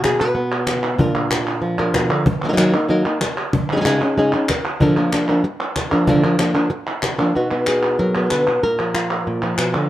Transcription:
0.00 0.97 B2 medium
0.04 0.20 G#4 medium
0.04 cajon slap loud
0.04 clap medium
0.20 1.00 B4 medium
0.20 clap soft
0.35 0.97 B3 medium
0.67 cajon slap loud
0.67 clap medium
0.83 clap medium
0.98 1.94 A#2 medium
0.98 1.77 D4 medium
0.98 1.14 F4 medium
0.98 1.78 A#4 medium
0.98 cajon bass loud
1.15 1.78 F4 medium
1.15 cajon slap soft
1.31 cajon slap loud
1.31 clap medium
1.47 clap soft
1.62 2.26 F3 medium
1.78 2.24 D4 medium
1.78 2.25 F4 medium
1.78 2.25 A#4 medium
1.94 2.10 B2 medium
1.94 cajon bass medium
1.94 cajon slap loud
1.94 clap medium
2.09 2.26 D3 medium
2.09 clap medium
2.26 muted nylon-string guitar stroke medium
2.26 cajon bass loud
2.42 2.47 F#3 medium
2.42 2.48 A#3 medium
2.42 2.48 D#4 medium
2.42 2.48 A#4 medium
2.42 cajon slap soft
2.49 2.52 F#3 medium
2.49 2.52 A#3 medium
2.49 2.52 D#4 medium
2.49 2.53 A#4 medium
2.53 2.57 F#3 medium
2.53 2.57 A#3 medium
2.53 2.57 D#4 medium
2.53 2.57 A#4 medium
2.57 2.73 D#3 medium
2.57 2.73 F#3 medium
2.57 2.73 A#3 medium
2.57 2.73 D#4 medium
2.57 2.72 A#4 medium
2.57 cajon slap loud
2.57 clap medium
2.73 2.89 A#3 soft
2.73 2.89 D#4 medium
2.73 2.89 A#4 soft
2.73 clap soft
2.88 3.04 D#3 medium
2.88 3.05 F#3 medium
2.88 3.05 A#3 medium
2.88 3.04 D#4 medium
2.88 3.03 A#4 medium
3.04 3.20 A#3 soft
3.04 3.20 D#4 soft
3.04 3.20 A#4 medium
3.21 muted nylon-string guitar stroke medium
3.21 cajon slap loud
3.21 clap medium
3.37 clap soft
3.53 muted nylon-string guitar stroke medium
3.53 cajon bass loud
3.72 3.75 G#3 medium
3.72 3.76 C#4 medium
3.72 3.76 D#4 medium
3.72 3.76 G#4 medium
3.76 3.80 G#3 medium
3.76 3.80 C#4 medium
3.76 3.80 D#4 medium
3.76 3.81 G#4 medium
3.81 3.84 G#3 medium
3.81 3.85 C#4 medium
3.81 3.85 D#4 medium
3.81 3.85 G#4 medium
3.85 4.00 C#3 medium
3.85 4.01 G#3 medium
3.85 4.01 C#4 medium
3.85 4.01 D#4 medium
3.85 4.00 G#4 loud
3.85 cajon slap loud
3.85 clap medium
4.01 4.17 C#4 soft
4.01 4.17 D#4 medium
4.01 4.17 G#4 medium
4.01 clap soft
4.17 4.33 C#3 medium
4.17 4.33 G#3 medium
4.17 4.33 C#4 medium
4.17 4.33 D#4 loud
4.17 4.32 G#4 medium
4.33 4.49 C#4 soft
4.33 4.49 D#4 medium
4.33 4.49 G#4 medium
4.33 cajon slap soft
4.49 muted nylon-string guitar stroke medium
4.49 cajon bass medium
4.49 cajon slap loud
4.49 clap medium
4.65 clap medium
4.80 4.96 A#2 medium
4.80 4.96 D3 medium
4.80 4.96 F3 medium
4.80 4.97 A#3 medium
4.80 4.96 D4 medium
4.80 4.96 A#4 medium
4.80 cajon bass medium
4.97 5.12 F3 medium
4.97 5.12 A#3 medium
4.97 5.12 D4 medium
4.97 5.12 A#4 medium
5.13 5.28 F3 medium
5.13 5.28 A#3 medium
5.13 5.28 D4 medium
5.13 5.28 A#4 medium
5.13 cajon slap medium
5.13 clap medium
5.28 5.43 F3 soft
5.28 5.43 A#3 soft
5.28 5.43 D4 medium
5.28 5.44 A#4 medium
5.28 clap soft
5.44 muted nylon-string guitar stroke medium
5.76 cajon bass medium
5.76 cajon slap loud
5.76 clap medium
5.92 6.07 F3 soft
5.92 6.07 A#3 soft
5.92 6.07 D4 medium
5.92 6.07 A#4 medium
5.92 clap soft
6.07 6.23 A#2 medium
6.07 6.23 D3 medium
6.07 6.24 F3 medium
6.07 6.24 A#3 medium
6.07 6.23 D4 medium
6.07 6.22 A#4 medium
6.07 cajon bass loud
6.24 6.38 F3 medium
6.24 6.38 A#3 medium
6.24 6.39 D4 medium
6.24 6.39 A#4 medium
6.24 cajon slap soft
6.39 6.55 F3 medium
6.39 6.55 A#3 medium
6.39 6.54 D4 medium
6.39 6.53 A#4 medium
6.39 cajon slap loud
6.39 clap medium
6.54 6.69 F3 soft
6.54 6.69 A#3 soft
6.54 6.70 D4 soft
6.54 6.69 A#4 medium
6.54 clap medium
6.70 muted nylon-string guitar stroke medium
6.70 cajon slap soft
6.87 cajon slap soft
7.02 cajon slap loud
7.02 clap medium
7.18 7.35 F3 soft
7.18 7.35 A#3 soft
7.18 7.35 D4 soft
7.18 7.34 A#4 medium
7.18 clap medium
7.35 8.47 B2 medium
7.35 7.50 B3 soft
7.35 8.83 D#4 soft
7.35 7.67 F#4 medium
7.51 8.15 B3 medium
7.51 clap soft
7.67 8.31 G#4 medium
7.67 clap medium
7.83 clap soft
7.99 8.31 F#3 medium
7.99 8.31 A#4 medium
8.16 8.61 B3 medium
8.31 8.47 D3 medium
8.31 8.63 B4 loud
8.31 clap medium
8.47 8.63 B2 medium
8.47 clap soft
8.63 9.26 A#2 medium
8.63 9.27 A#4 loud
8.80 9.42 F3 medium
8.94 9.89 F4 medium
8.94 clap medium
9.11 clap soft
9.27 9.58 A#2 medium
9.43 9.89 F3 medium
9.58 9.74 B2 medium
9.58 clap medium
9.74 9.89 D3 medium
9.74 clap medium

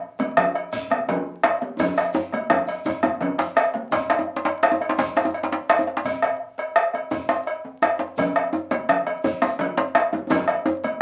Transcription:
0.01 djembe slap soft
0.19 cowbell medium
0.19 djembe slap medium
0.19 high conga medium
0.37 bombo rim loud
0.37 djembe slap soft
0.37 djembe tone medium
0.37 djembe bass medium
0.37 low conga medium
0.55 bombo rim soft
0.55 cowbell medium
0.72 bombo low medium
0.72 cowbell medium
0.72 high conga soft
0.72 shekere medium
0.90 bombo rim medium
0.90 djembe slap medium
0.90 high conga medium
1.08 cowbell medium
1.08 djembe bass medium
1.08 low conga medium
1.27 djembe slap soft
1.43 bombo rim loud
1.43 cowbell medium
1.43 djembe slap loud
1.43 djembe slap soft
1.43 djembe tone medium
1.62 djembe slap medium
1.62 high conga medium
1.79 bombo low loud
1.79 cowbell medium
1.79 djembe tone loud
1.79 high conga soft
1.79 djembe bass medium
1.79 low conga medium
1.79 shekere medium
1.96 bombo rim medium
1.96 cowbell medium
1.96 djembe tone soft
1.96 shekere soft
2.13 bombo rim soft
2.13 djembe tone loud
2.13 shekere soft
2.32 bombo rim soft
2.32 cowbell medium
2.32 djembe slap medium
2.32 high conga medium
2.50 bombo rim loud
2.50 djembe slap soft
2.50 djembe tone loud
2.50 djembe tone medium
2.50 djembe bass medium
2.50 low conga medium
2.67 cowbell medium
2.67 djembe slap soft
2.67 high conga soft
2.67 shekere soft
2.85 bombo low medium
2.85 cowbell medium
2.85 high conga soft
2.85 djembe tone loud
2.85 shekere medium
3.03 bombo rim medium
3.03 djembe slap medium
3.03 high conga medium
3.03 djembe tone loud
3.03 djembe tone medium
3.21 cowbell soft
3.21 high conga soft
3.21 low conga medium
3.21 djembe bass medium
3.38 bombo rim soft
3.38 djembe slap loud
3.38 shekere soft
3.56 bombo rim loud
3.56 cowbell soft
3.56 djembe slap soft
3.56 djembe tone medium
3.56 high conga soft
3.56 shekere soft
3.74 djembe slap medium
3.74 high conga medium
3.92 bombo low loud
3.92 cowbell medium
3.92 djembe slap loud
3.92 djembe bass medium
3.92 shekere medium
4.10 bombo rim medium
4.10 cowbell medium
4.10 djembe slap medium
4.10 djembe tone medium
4.19 djembe tone medium
4.36 djembe slap medium
4.45 cowbell soft
4.45 djembe slap medium
4.45 djembe slap soft
4.63 bombo rim loud
4.63 djembe slap medium
4.63 djembe slap soft
4.72 djembe tone medium
4.80 bombo rim soft
4.80 cowbell soft
4.80 djembe slap soft
4.80 djembe tone medium
4.89 djembe slap medium
4.98 bombo low loud
4.98 cowbell soft
4.98 djembe slap soft
4.98 djembe slap loud
4.98 djembe bass medium
4.98 shekere medium
5.16 bombo rim medium
5.16 djembe slap medium
5.16 shekere soft
5.25 djembe tone medium
5.34 cowbell soft
5.43 djembe slap medium
5.52 djembe slap medium
5.52 djembe tone medium
5.69 bombo rim loud
5.69 cowbell soft
5.69 djembe slap medium
5.69 djembe slap soft
5.79 djembe tone medium
5.87 djembe slap medium
5.97 djembe slap medium
6.05 bombo low medium
6.05 cowbell medium
6.05 djembe bass medium
6.05 shekere medium
6.22 bombo rim medium
6.22 cowbell medium
6.22 djembe tone medium
6.58 cowbell medium
6.58 djembe slap medium
6.76 bombo rim loud
6.76 djembe slap soft
6.94 bombo rim soft
6.94 cowbell soft
6.94 djembe slap soft
6.94 djembe tone medium
7.11 bombo low loud
7.11 cowbell medium
7.11 djembe slap soft
7.11 djembe tone medium
7.11 djembe bass medium
7.11 shekere soft
7.29 bombo rim medium
7.29 djembe slap medium
7.29 shekere soft
7.47 cowbell medium
7.65 djembe tone medium
7.82 bombo rim loud
7.82 cowbell medium
7.82 djembe slap soft
7.82 djembe tone medium
7.99 djembe slap medium
8.17 bombo low loud
8.17 cowbell medium
8.17 djembe bass medium
8.17 low conga medium
8.17 shekere medium
8.36 bombo rim medium
8.36 cowbell medium
8.36 djembe tone medium
8.53 djembe tone medium
8.71 cowbell medium
8.71 djembe slap medium
8.71 high conga medium
8.89 bombo rim medium
8.89 djembe slap soft
8.89 high conga soft
8.89 low conga medium
9.07 bombo rim soft
9.07 cowbell medium
9.07 djembe slap soft
9.07 djembe tone medium
9.24 bombo low medium
9.24 cowbell medium
9.24 djembe slap soft
9.24 djembe tone medium
9.24 djembe bass medium
9.24 shekere medium
9.42 bombo rim medium
9.42 djembe slap medium
9.42 high conga medium
9.42 shekere soft
9.59 cowbell medium
9.59 low conga medium
9.77 djembe slap medium
9.77 djembe tone medium
9.77 high conga soft
9.95 bombo rim loud
9.95 cowbell medium
9.95 djembe slap medium
9.95 high conga soft
10.13 djembe slap medium
10.13 djembe tone medium
10.13 high conga medium
10.30 bombo rim soft
10.30 bombo low loud
10.30 cowbell medium
10.30 djembe tone loud
10.30 djembe bass medium
10.30 low conga medium
10.30 shekere medium
10.48 bombo rim medium
10.48 cowbell medium
10.48 djembe slap soft
10.48 djembe tone medium
10.66 djembe tone loud
10.84 cowbell medium
10.84 djembe slap medium
10.84 high conga medium

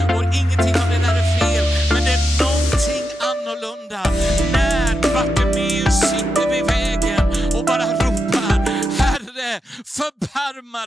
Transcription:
0.00 1.37 F2 medium
0.00 riser medium
0.09 0.29 A3 loud
0.09 0.29 C4 medium
0.09 0.30 F4 loud
0.09 0.22 F5 medium
0.59 0.79 A3 medium
0.59 0.79 C4 medium
0.59 0.79 F4 medium
0.59 0.72 E5 medium
0.75 0.88 F5 medium
0.75 cross-stick medium
0.75 snare loud
1.08 1.21 E5 medium
1.41 2.69 D2 medium
1.41 1.87 A3 medium
1.41 1.87 D4 medium
1.41 1.87 F4 loud
1.41 1.67 D5 loud
1.91 2.11 A3 medium
1.91 2.11 D4 medium
1.91 2.11 F4 medium
1.91 2.16 F5 medium
2.40 2.66 D5 medium
2.40 snare loud
2.73 2.86 D5 medium
2.73 kick loud
2.73 snare medium
3.23 3.35 D5 medium
4.05 4.42 E1 loud
4.05 6.68 E3 medium
4.05 4.50 G3 loud
4.05 4.50 D4 medium
4.05 4.51 E4 loud
4.05 4.38 B4 medium
4.05 4.31 D5 loud
4.05 kick loud
4.05 closed hi-hat medium
4.05 crash loud
4.05 impact medium
4.21 closed hi-hat medium
4.38 4.70 D4 medium
4.38 5.03 E4 medium
4.38 6.36 B4 medium
4.38 closed hi-hat medium
4.54 4.92 E1 loud
4.54 4.74 G3 medium
4.54 4.74 D4 medium
4.54 4.75 E4 medium
4.54 4.80 E5 medium
4.54 kick medium
4.71 6.02 D4 medium
4.71 closed hi-hat medium
4.87 closed hi-hat medium
5.04 6.35 E4 medium
5.04 5.30 D5 medium
5.04 snare loud
5.04 closed hi-hat medium
5.36 5.57 G3 loud
5.36 7.99 G3 medium
5.36 5.57 D4 medium
5.36 5.57 E4 loud
5.36 5.50 D5 medium
5.36 kick loud
5.36 closed hi-hat medium
5.53 closed hi-hat medium
5.70 closed hi-hat medium
5.86 6.06 G3 medium
5.86 6.06 D4 medium
5.86 6.06 E4 medium
5.86 5.99 G5 medium
5.86 kick medium
6.03 6.35 D4 medium
6.03 6.16 E5 medium
6.03 cross-stick loud
6.03 snare loud
6.03 closed hi-hat medium
6.19 closed hi-hat medium
6.36 7.01 D4 medium
6.36 7.01 E4 medium
6.36 6.68 B4 medium
6.36 6.49 D5 medium
6.36 closed hi-hat medium
6.68 7.06 E1 loud
6.68 9.16 E3 medium
6.68 7.14 G3 loud
6.68 7.14 D4 medium
6.68 7.14 E4 loud
6.68 7.02 B4 medium
6.68 6.94 E5 loud
6.68 kick loud
6.68 closed hi-hat medium
6.85 closed hi-hat soft
7.02 7.33 D4 medium
7.02 7.66 E4 medium
7.02 8.99 B4 medium
7.02 closed hi-hat medium
7.18 7.56 E1 loud
7.18 7.38 G3 medium
7.18 7.38 D4 medium
7.18 7.38 E4 medium
7.18 7.44 D5 medium
7.18 kick medium
7.34 8.65 D4 medium
7.34 closed hi-hat medium
7.51 closed hi-hat medium
7.67 8.98 E4 medium
7.67 7.93 E5 medium
7.67 closed hi-hat medium
8.00 8.20 G3 loud
8.00 9.16 G3 medium
8.00 8.21 D4 medium
8.00 8.21 E4 loud
8.00 8.13 E5 medium
8.00 kick loud
8.00 closed hi-hat medium
8.17 closed hi-hat medium
8.33 snare loud
8.33 closed hi-hat medium
8.50 8.70 G3 medium
8.50 8.70 D4 medium
8.50 8.70 E4 medium
8.50 8.63 G5 medium
8.50 kick loud
8.66 8.98 D4 medium
8.66 cross-stick loud
8.66 closed hi-hat medium
8.83 closed hi-hat medium
8.99 9.16 F1 loud
8.99 9.16 D4 medium
8.99 9.16 E4 medium
8.99 9.16 B4 medium
8.99 9.12 G5 medium
8.99 kick medium
8.99 closed hi-hat medium

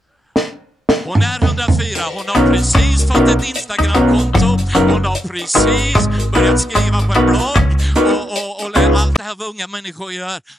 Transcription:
0.36 snare medium
0.89 snare medium
1.15 mid tom medium
1.42 floor tom medium
1.68 floor tom medium
1.95 crash medium
1.95 cabasa medium
2.19 closed hi-hat soft
2.35 2.74 B1 medium
2.35 2.51 F#3 medium
2.35 2.52 B3 medium
2.35 2.51 C#4 medium
2.35 2.51 D#4 medium
2.35 2.52 D#4 medium
2.35 2.51 F#4 medium
2.35 2.51 A#4 medium
2.35 2.52 A#4 medium
2.35 closed hi-hat medium
2.35 cabasa soft
2.58 cabasa medium
2.75 3.14 C#2 medium
2.75 2.99 C#4 medium
2.75 kick loud
2.75 cross-stick loud
2.75 closed hi-hat medium
2.99 3.06 F#4 soft
2.99 3.06 A#4 soft
2.99 closed hi-hat soft
2.99 cabasa soft
3.14 3.38 B1 medium
3.14 3.31 F#3 medium
3.14 3.31 B3 loud
3.14 3.30 C#4 medium
3.14 3.30 D#4 medium
3.14 3.32 D#4 medium
3.14 3.30 F#4 medium
3.14 3.30 A#4 medium
3.14 3.32 A#4 medium
3.14 closed hi-hat medium
3.39 closed hi-hat soft
3.54 closed hi-hat medium
3.54 cabasa medium
3.79 3.95 D#2 medium
3.79 3.89 D#4 medium
3.79 closed hi-hat medium
3.94 4.34 B1 medium
3.94 4.11 F#3 medium
3.94 4.11 B3 medium
3.94 4.10 C#4 medium
3.94 4.10 D#4 medium
3.94 4.12 D#4 medium
3.94 4.11 F#4 medium
3.94 4.11 A#4 medium
3.94 4.12 A#4 medium
3.94 closed hi-hat medium
4.18 muted clean electric guitar stroke soft
4.18 closed hi-hat soft
4.18 cabasa soft
4.35 4.74 F#1 loud
4.35 4.59 F#3 medium
4.35 kick loud
4.35 cross-stick loud
4.35 closed hi-hat medium
4.35 cabasa soft
4.58 closed hi-hat soft
4.58 cabasa soft
4.75 5.14 F#1 loud
4.75 4.91 F#3 medium
4.75 4.91 B3 medium
4.75 4.91 C#4 medium
4.75 4.91 D#4 medium
4.75 4.91 F#4 medium
4.75 4.91 A#4 medium
4.75 4.92 A#4 medium
4.75 closed hi-hat medium
4.75 cabasa medium
5.15 closed hi-hat medium
5.15 cabasa medium
5.39 closed hi-hat medium
5.55 5.94 G#1 medium
5.55 5.79 G#3 medium
5.55 5.70 B3 medium
5.55 5.71 B3 medium
5.55 5.71 D#4 medium
5.55 5.71 F#4 medium
5.55 5.72 F#4 medium
5.55 5.71 A#4 loud
5.55 5.72 B4 medium
5.55 closed hi-hat medium
5.55 cabasa soft
5.77 cabasa medium
5.95 6.34 G#1 medium
5.95 6.19 G#3 medium
5.95 kick loud
5.95 cross-stick loud
5.95 closed hi-hat medium
6.18 6.25 F#4 soft
6.18 6.25 A#4 soft
6.18 closed hi-hat soft
6.18 cabasa soft
6.35 6.58 B1 medium
6.35 6.50 B3 medium
6.35 6.51 B3 medium
6.35 6.50 D#4 medium
6.35 6.51 D#4 medium
6.35 6.51 F#4 medium
6.35 6.52 F#4 medium
6.35 6.51 A#4 medium
6.35 6.52 B4 medium
6.35 closed hi-hat medium
6.59 closed hi-hat soft
6.75 7.14 G#1 loud
6.75 6.99 G#3 medium
6.75 closed hi-hat medium
6.75 cabasa medium
6.99 closed hi-hat medium
7.15 7.38 B1 medium
7.15 7.31 B3 medium
7.15 7.32 D#4 medium
7.15 7.31 D#4 medium
7.15 7.32 F#4 medium
7.15 7.31 F#4 medium
7.15 7.31 A#4 medium
7.15 7.32 B4 medium
7.15 closed hi-hat medium
7.39 muted clean electric guitar stroke medium
7.39 closed hi-hat soft
7.39 cabasa medium
7.55 7.94 C#2 loud
7.55 7.80 C#4 medium
7.55 kick loud
7.55 cross-stick loud
7.55 closed hi-hat medium
7.55 cabasa soft
7.78 closed hi-hat soft
7.78 cabasa soft
7.95 8.11 B3 medium
7.95 8.11 D#4 medium
7.95 8.12 D#4 medium
7.95 8.11 F#4 medium
7.95 8.12 F#4 medium
7.95 8.11 A#4 medium
7.95 8.12 B4 medium
7.95 closed hi-hat medium
7.95 cabasa medium
8.35 closed hi-hat medium
8.35 cabasa medium
8.59 closed hi-hat medium
8.75 9.14 C#2 medium
8.75 8.91 G#3 medium
8.75 8.91 B3 medium
8.75 8.92 C#4 loud
8.75 8.91 D#4 medium
8.75 8.92 F4 loud
8.75 8.91 F4 medium
8.75 8.91 G#4 loud
8.75 8.92 B4 loud
8.75 closed hi-hat medium
8.75 cabasa soft
8.98 cabasa medium

